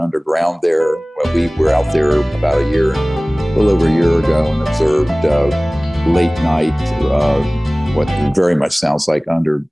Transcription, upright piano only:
0, 0, Header, 1, 2, 480
1, 0, Start_track
1, 0, Key_signature, 1, "major"
1, 0, Tempo, 427350
1, 1403, Time_signature, 4, 2, 24, 8
1, 10731, End_track
2, 0, Start_track
2, 0, Title_t, "Upright piano"
2, 0, Program_c, 0, 0
2, 899, Note_on_c, 0, 71, 69
2, 1386, Note_on_c, 0, 74, 72
2, 1406, Note_off_c, 0, 71, 0
2, 1841, Note_off_c, 0, 74, 0
2, 1864, Note_on_c, 0, 76, 70
2, 2083, Note_off_c, 0, 76, 0
2, 2100, Note_on_c, 0, 76, 72
2, 2334, Note_off_c, 0, 76, 0
2, 2359, Note_on_c, 0, 74, 77
2, 2833, Note_on_c, 0, 71, 75
2, 2856, Note_off_c, 0, 74, 0
2, 3299, Note_on_c, 0, 69, 81
2, 3333, Note_off_c, 0, 71, 0
2, 3534, Note_off_c, 0, 69, 0
2, 3551, Note_on_c, 0, 67, 72
2, 3792, Note_on_c, 0, 69, 71
2, 3804, Note_off_c, 0, 67, 0
2, 4752, Note_on_c, 0, 72, 80
2, 4786, Note_off_c, 0, 69, 0
2, 5232, Note_on_c, 0, 74, 92
2, 5252, Note_off_c, 0, 72, 0
2, 5717, Note_on_c, 0, 76, 83
2, 5731, Note_off_c, 0, 74, 0
2, 5944, Note_off_c, 0, 76, 0
2, 5961, Note_on_c, 0, 76, 87
2, 6179, Note_off_c, 0, 76, 0
2, 6196, Note_on_c, 0, 76, 86
2, 6895, Note_on_c, 0, 78, 85
2, 6939, Note_off_c, 0, 76, 0
2, 8541, Note_off_c, 0, 78, 0
2, 9068, Note_on_c, 0, 79, 76
2, 9295, Note_off_c, 0, 79, 0
2, 10731, End_track
0, 0, End_of_file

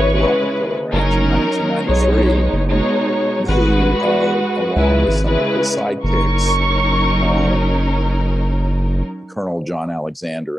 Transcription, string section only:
0, 0, Header, 1, 2, 480
1, 0, Start_track
1, 0, Key_signature, 6, "major"
1, 0, Tempo, 638298
1, 699, Time_signature, 4, 2, 24, 8
1, 7522, End_track
2, 0, Start_track
2, 0, Title_t, "String section"
2, 0, Program_c, 0, 48
2, 0, Note_on_c, 0, 49, 92
2, 0, Note_on_c, 0, 56, 85
2, 0, Note_on_c, 0, 64, 85
2, 0, Note_on_c, 0, 71, 111
2, 82, Note_off_c, 0, 49, 0
2, 83, Note_off_c, 0, 56, 0
2, 84, Note_off_c, 0, 64, 0
2, 84, Note_off_c, 0, 71, 0
2, 111, Note_on_c, 0, 49, 96
2, 112, Note_on_c, 0, 56, 95
2, 113, Note_on_c, 0, 64, 83
2, 115, Note_on_c, 0, 71, 112
2, 549, Note_off_c, 0, 49, 0
2, 550, Note_off_c, 0, 56, 0
2, 550, Note_off_c, 0, 64, 0
2, 551, Note_off_c, 0, 71, 0
2, 697, Note_on_c, 0, 54, 96
2, 698, Note_on_c, 0, 61, 90
2, 701, Note_on_c, 0, 63, 94
2, 702, Note_on_c, 0, 70, 112
2, 1399, Note_off_c, 0, 63, 0
2, 1404, Note_on_c, 0, 47, 95
2, 1407, Note_on_c, 0, 56, 88
2, 1408, Note_on_c, 0, 63, 90
2, 1410, Note_on_c, 0, 73, 101
2, 1418, Note_off_c, 0, 54, 0
2, 1419, Note_off_c, 0, 61, 0
2, 1420, Note_off_c, 0, 70, 0
2, 1973, Note_off_c, 0, 47, 0
2, 1974, Note_off_c, 0, 56, 0
2, 1975, Note_off_c, 0, 63, 0
2, 1976, Note_off_c, 0, 73, 0
2, 2025, Note_on_c, 0, 47, 95
2, 2025, Note_on_c, 0, 56, 89
2, 2028, Note_on_c, 0, 63, 91
2, 2029, Note_on_c, 0, 73, 103
2, 2572, Note_off_c, 0, 47, 0
2, 2573, Note_off_c, 0, 56, 0
2, 2574, Note_off_c, 0, 63, 0
2, 2574, Note_off_c, 0, 73, 0
2, 2619, Note_on_c, 0, 44, 94
2, 2620, Note_on_c, 0, 56, 85
2, 2621, Note_on_c, 0, 66, 90
2, 2622, Note_on_c, 0, 71, 109
2, 3573, Note_off_c, 0, 56, 0
2, 3575, Note_off_c, 0, 71, 0
2, 3579, Note_off_c, 0, 44, 0
2, 3579, Note_on_c, 0, 49, 90
2, 3580, Note_off_c, 0, 66, 0
2, 3582, Note_on_c, 0, 56, 80
2, 3583, Note_on_c, 0, 64, 81
2, 3584, Note_on_c, 0, 71, 106
2, 3922, Note_off_c, 0, 49, 0
2, 3924, Note_off_c, 0, 56, 0
2, 3924, Note_off_c, 0, 64, 0
2, 3925, Note_off_c, 0, 71, 0
2, 3951, Note_on_c, 0, 49, 92
2, 3953, Note_on_c, 0, 56, 88
2, 3955, Note_on_c, 0, 64, 83
2, 3956, Note_on_c, 0, 71, 108
2, 4389, Note_off_c, 0, 49, 0
2, 4390, Note_off_c, 0, 56, 0
2, 4391, Note_off_c, 0, 64, 0
2, 4392, Note_off_c, 0, 71, 0
2, 4533, Note_on_c, 0, 54, 89
2, 4535, Note_on_c, 0, 61, 82
2, 4539, Note_on_c, 0, 63, 81
2, 4541, Note_on_c, 0, 70, 99
2, 6783, Note_off_c, 0, 54, 0
2, 6785, Note_off_c, 0, 61, 0
2, 6788, Note_off_c, 0, 63, 0
2, 6790, Note_off_c, 0, 70, 0
2, 7522, End_track
0, 0, End_of_file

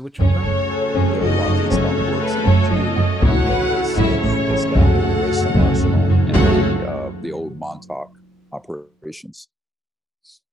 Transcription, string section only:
0, 0, Header, 1, 2, 480
1, 0, Start_track
1, 0, Tempo, 504202
1, 194, Time_signature, 3, 2, 24, 8
1, 4033, Tempo, 530035
1, 8585, End_track
2, 0, Start_track
2, 0, Title_t, "String section"
2, 0, Program_c, 0, 48
2, 203, Note_on_c, 0, 61, 48
2, 207, Note_on_c, 0, 69, 53
2, 214, Note_on_c, 0, 66, 49
2, 214, Note_on_c, 0, 73, 51
2, 3041, Note_off_c, 0, 66, 0
2, 3055, Note_on_c, 0, 64, 64
2, 4503, Note_off_c, 0, 64, 0
2, 4504, Note_on_c, 0, 66, 54
2, 5919, Note_off_c, 0, 61, 0
2, 5921, Note_off_c, 0, 69, 0
2, 5924, Note_off_c, 0, 73, 0
2, 5948, Note_off_c, 0, 66, 0
2, 5954, Note_on_c, 0, 73, 80
2, 5956, Note_on_c, 0, 61, 79
2, 5959, Note_on_c, 0, 66, 81
2, 5960, Note_on_c, 0, 69, 83
2, 6221, Note_off_c, 0, 73, 0
2, 6222, Note_off_c, 0, 61, 0
2, 6224, Note_off_c, 0, 66, 0
2, 6224, Note_off_c, 0, 69, 0
2, 8585, End_track
0, 0, End_of_file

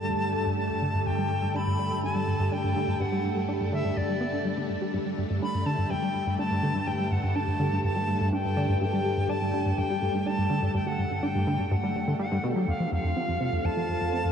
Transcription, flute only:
0, 0, Header, 1, 2, 480
1, 0, Start_track
1, 0, Tempo, 483871
1, 1058, Time_signature, 4, 2, 24, 8
1, 14204, End_track
2, 0, Start_track
2, 0, Title_t, "Flute"
2, 0, Program_c, 0, 73
2, 0, Note_on_c, 0, 81, 106
2, 536, Note_off_c, 0, 81, 0
2, 580, Note_on_c, 0, 81, 97
2, 1056, Note_on_c, 0, 79, 100
2, 1071, Note_off_c, 0, 81, 0
2, 1544, Note_on_c, 0, 83, 102
2, 1559, Note_off_c, 0, 79, 0
2, 2021, Note_off_c, 0, 83, 0
2, 2025, Note_on_c, 0, 81, 100
2, 2507, Note_on_c, 0, 79, 96
2, 2521, Note_off_c, 0, 81, 0
2, 2986, Note_on_c, 0, 78, 87
2, 3001, Note_off_c, 0, 79, 0
2, 3434, Note_off_c, 0, 78, 0
2, 3699, Note_on_c, 0, 76, 98
2, 3938, Note_on_c, 0, 74, 97
2, 3953, Note_off_c, 0, 76, 0
2, 4658, Note_off_c, 0, 74, 0
2, 5380, Note_on_c, 0, 83, 101
2, 5612, Note_on_c, 0, 81, 96
2, 5627, Note_off_c, 0, 83, 0
2, 5853, Note_on_c, 0, 79, 95
2, 5868, Note_off_c, 0, 81, 0
2, 6328, Note_off_c, 0, 79, 0
2, 6334, Note_on_c, 0, 81, 99
2, 6814, Note_on_c, 0, 79, 93
2, 6829, Note_off_c, 0, 81, 0
2, 7059, Note_on_c, 0, 78, 84
2, 7074, Note_off_c, 0, 79, 0
2, 7296, Note_on_c, 0, 81, 94
2, 7311, Note_off_c, 0, 78, 0
2, 7772, Note_off_c, 0, 81, 0
2, 7778, Note_on_c, 0, 81, 97
2, 8225, Note_off_c, 0, 81, 0
2, 8262, Note_on_c, 0, 79, 91
2, 8706, Note_off_c, 0, 79, 0
2, 8739, Note_on_c, 0, 79, 95
2, 9218, Note_on_c, 0, 81, 96
2, 9233, Note_off_c, 0, 79, 0
2, 9700, Note_on_c, 0, 79, 91
2, 9715, Note_off_c, 0, 81, 0
2, 10185, Note_on_c, 0, 81, 92
2, 10199, Note_off_c, 0, 79, 0
2, 10659, Note_off_c, 0, 81, 0
2, 10665, Note_on_c, 0, 79, 89
2, 10783, Note_on_c, 0, 78, 86
2, 10797, Note_off_c, 0, 79, 0
2, 11143, Note_on_c, 0, 79, 86
2, 11158, Note_off_c, 0, 78, 0
2, 11623, Note_on_c, 0, 78, 86
2, 11638, Note_off_c, 0, 79, 0
2, 12093, Note_off_c, 0, 78, 0
2, 12099, Note_on_c, 0, 78, 85
2, 12365, Note_off_c, 0, 78, 0
2, 12582, Note_on_c, 0, 77, 86
2, 12803, Note_off_c, 0, 77, 0
2, 12826, Note_on_c, 0, 77, 92
2, 13540, Note_on_c, 0, 81, 106
2, 13555, Note_off_c, 0, 77, 0
2, 14204, Note_off_c, 0, 81, 0
2, 14204, End_track
0, 0, End_of_file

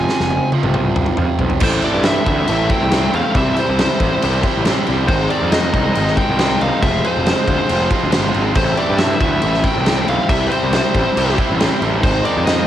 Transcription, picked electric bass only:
0, 0, Header, 1, 2, 480
1, 0, Start_track
1, 0, Key_signature, 0, "minor"
1, 0, Tempo, 434153
1, 1789, Time_signature, 4, 2, 24, 8
1, 13999, End_track
2, 0, Start_track
2, 0, Title_t, "Picked electric bass"
2, 0, Program_c, 0, 34
2, 225, Note_on_c, 0, 29, 94
2, 422, Note_off_c, 0, 29, 0
2, 709, Note_on_c, 0, 36, 89
2, 1198, Note_off_c, 0, 36, 0
2, 1303, Note_on_c, 0, 41, 97
2, 1403, Note_off_c, 0, 41, 0
2, 1551, Note_on_c, 0, 35, 89
2, 1648, Note_off_c, 0, 35, 0
2, 1785, Note_on_c, 0, 33, 102
2, 1982, Note_off_c, 0, 33, 0
2, 2148, Note_on_c, 0, 43, 101
2, 2441, Note_off_c, 0, 43, 0
2, 2511, Note_on_c, 0, 38, 78
2, 2706, Note_off_c, 0, 38, 0
2, 2755, Note_on_c, 0, 33, 111
2, 2948, Note_off_c, 0, 33, 0
2, 3113, Note_on_c, 0, 36, 97
2, 3404, Note_off_c, 0, 36, 0
2, 3470, Note_on_c, 0, 40, 94
2, 3567, Note_off_c, 0, 40, 0
2, 3704, Note_on_c, 0, 36, 112
2, 3901, Note_off_c, 0, 36, 0
2, 4079, Note_on_c, 0, 36, 94
2, 4270, Note_off_c, 0, 36, 0
2, 4428, Note_on_c, 0, 33, 96
2, 4526, Note_off_c, 0, 33, 0
2, 4681, Note_on_c, 0, 36, 111
2, 4871, Note_off_c, 0, 36, 0
2, 5038, Note_on_c, 0, 33, 85
2, 5229, Note_off_c, 0, 33, 0
2, 5402, Note_on_c, 0, 36, 96
2, 5591, Note_off_c, 0, 36, 0
2, 5625, Note_on_c, 0, 32, 105
2, 5821, Note_off_c, 0, 32, 0
2, 6000, Note_on_c, 0, 41, 93
2, 6288, Note_off_c, 0, 41, 0
2, 6347, Note_on_c, 0, 36, 80
2, 6542, Note_off_c, 0, 36, 0
2, 6603, Note_on_c, 0, 32, 108
2, 6792, Note_off_c, 0, 32, 0
2, 6957, Note_on_c, 0, 36, 95
2, 7246, Note_off_c, 0, 36, 0
2, 7313, Note_on_c, 0, 36, 93
2, 7408, Note_off_c, 0, 36, 0
2, 7548, Note_on_c, 0, 29, 114
2, 7743, Note_off_c, 0, 29, 0
2, 7925, Note_on_c, 0, 29, 82
2, 8113, Note_off_c, 0, 29, 0
2, 8269, Note_on_c, 0, 38, 94
2, 8366, Note_off_c, 0, 38, 0
2, 8515, Note_on_c, 0, 29, 111
2, 8707, Note_off_c, 0, 29, 0
2, 8884, Note_on_c, 0, 38, 88
2, 8974, Note_off_c, 0, 38, 0
2, 8997, Note_on_c, 0, 31, 82
2, 9208, Note_off_c, 0, 31, 0
2, 9233, Note_on_c, 0, 32, 85
2, 9445, Note_off_c, 0, 32, 0
2, 9467, Note_on_c, 0, 33, 99
2, 9662, Note_off_c, 0, 33, 0
2, 9831, Note_on_c, 0, 43, 106
2, 10121, Note_off_c, 0, 43, 0
2, 10178, Note_on_c, 0, 38, 90
2, 10376, Note_off_c, 0, 38, 0
2, 10435, Note_on_c, 0, 33, 108
2, 10626, Note_off_c, 0, 33, 0
2, 10794, Note_on_c, 0, 36, 92
2, 11083, Note_off_c, 0, 36, 0
2, 11153, Note_on_c, 0, 35, 96
2, 11248, Note_off_c, 0, 35, 0
2, 11377, Note_on_c, 0, 36, 101
2, 11576, Note_off_c, 0, 36, 0
2, 11754, Note_on_c, 0, 36, 88
2, 11946, Note_off_c, 0, 36, 0
2, 12104, Note_on_c, 0, 33, 108
2, 12202, Note_off_c, 0, 33, 0
2, 12353, Note_on_c, 0, 36, 116
2, 12546, Note_off_c, 0, 36, 0
2, 12715, Note_on_c, 0, 33, 80
2, 12907, Note_off_c, 0, 33, 0
2, 13065, Note_on_c, 0, 33, 91
2, 13261, Note_off_c, 0, 33, 0
2, 13310, Note_on_c, 0, 32, 106
2, 13505, Note_off_c, 0, 32, 0
2, 13674, Note_on_c, 0, 41, 94
2, 13965, Note_off_c, 0, 41, 0
2, 13999, End_track
0, 0, End_of_file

